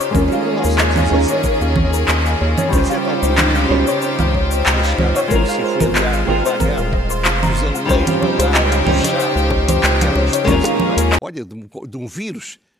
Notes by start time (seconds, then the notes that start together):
Already playing: C#3 D#4 F4 G4 C5
0.00 C#5, shaker
0.11 D#2 G#3 C#4 D#4, kick, low conga
0.15 D#3 A#3 C#4 F4 G#4 A#4, shaker
0.32 F5, shaker
0.48 C#5
0.64 D#2 A#4, shaker
0.78 D#5, clap, shaker
0.96 F5, low conga, shaker
1.10 D#2 G#3 C#4 D#4 F4 A#4 C#5
1.28 C#5, shaker
1.43 A#4, kick, shaker
1.61 D#2 F5, shaker
1.76 C#5, kick, low conga
1.93 A#4, shaker
2.08 D#2 D#5, clap, shaker
2.26 F5, shaker
2.41 D#2 C#5
2.58 C#5, low conga, shaker
2.69 C#3 G3 C#4 D#4
2.73 C#2 F4 G4 C5, kick, shaker
2.90 F5, shaker
3.05 C#5
3.23 C#2 C5, shaker
3.38 D#5, clap, low conga, shaker
3.55 F5, shaker
3.68 C#2 G3 C#4 D#4 F4 C5 C#5
3.87 C#5, shaker
4.02 C5, shaker
4.19 C#2 F5, low conga, shaker
4.35 C#5, kick
4.51 C5, shaker
4.66 C#2 D#5, clap, shaker
4.84 F5, shaker
4.98 C#2 C#5, low conga
5.16 C#5, shaker
5.28 G#1 G#3 C4 D#4 A#4, kick, shaker
5.32 G#3 F4 A#4
5.49 F5, shaker
5.63 C5
5.80 G#1 A#4, kick, low conga, shaker
5.95 D#5, clap, shaker
6.13 F5, shaker
6.26 G#1 G#3 C4 D#4 F4 A#4 C5
6.46 C5, shaker
6.60 A#4, kick, low conga, shaker
6.77 D#1 F5, shaker
6.93 D#5, kick
7.10 C6, shaker
7.25 F1 F5, clap, shaker
7.42 A#5, low conga, shaker
7.58 G#1 C6
7.75 F5, shaker
7.85 C#3 G3 C#4 D#4 G4, kick
7.89 C#2 F4 C5, high bongo, shaker
8.07 F5, closed hi-hat, low conga, shaker
8.21 C#5, high conga
8.39 C#2 C5, closed hi-hat, high bongo, shaker
8.54 D#5, clap, shaker
8.71 F5, closed hi-hat, shaker
8.85 C#2 G3 C#4 D#4 F4 C5 C#5, low conga
9.03 C#5, closed hi-hat, high bongo, high conga, shaker
9.18 C5, shaker
9.35 C#2 F5, shaker
9.50 C#5, kick, high bongo
9.68 C5, closed hi-hat, low conga, shaker
9.83 C#2 D#5, clap, shaker
10.01 F5, closed hi-hat, high conga, shaker
10.15 C#2 C#5, high bongo
10.33 C#5, closed hi-hat, shaker
10.44 D#2 D#3 G#3 A#3 C#4 D#4 A#4, kick, low conga, shaker
10.49 F4 G#4 A#4
10.64 F5, closed hi-hat, high bongo, shaker
10.80 C#5, high conga
10.97 D#2 A#4, closed hi-hat, shaker
11.12 D#5, clap, shaker